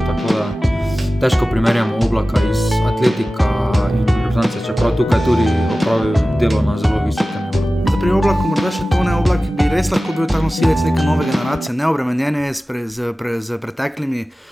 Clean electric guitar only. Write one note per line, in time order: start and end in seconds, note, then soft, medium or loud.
0.00 0.59 G4 medium
0.62 0.94 E4 medium
1.32 1.52 F#4 medium
1.66 1.98 G4 medium
2.36 2.67 B4 loud
2.71 3.36 A4 medium
3.39 3.70 G4 medium
4.08 4.27 F#4 medium
5.12 5.43 A5 medium
5.46 6.11 G5 medium
6.14 6.46 E5 medium
6.85 7.04 F#5 medium
7.17 7.49 G5 medium
7.87 8.18 B5 loud
8.22 8.87 A5 medium
8.92 9.22 G5 medium
9.59 9.79 F#5 loud
10.65 10.95 A5 loud
10.98 11.63 G5 medium